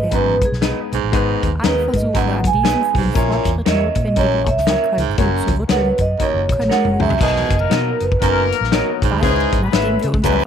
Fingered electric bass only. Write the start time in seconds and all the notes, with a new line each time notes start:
0.12 G#1
0.52 B1
0.92 B1
1.03 A1
1.13 G#1
1.43 D#2
1.64 D#2
1.94 G#2
2.15 G#1
2.54 B1
2.95 B1
3.04 B1
3.16 A#1
3.45 E2
3.66 E2
3.96 A#2
4.17 A#1
4.57 C#2
4.98 C#2
5.08 G1
5.18 F#1
5.48 C#2
5.69 C#2
5.99 F#2
6.34 F#1
6.49 A#1
6.60 A#1
6.85 F#1
6.99 C#2
7.09 C2
7.21 B1
7.50 F#1
7.71 B2
8.01 F#1
8.22 F#1
8.61 A#1
9.02 A#1
9.12 D2
9.23 C#2
9.52 G#1
9.73 G#1
10.04 C#3
10.24 C#2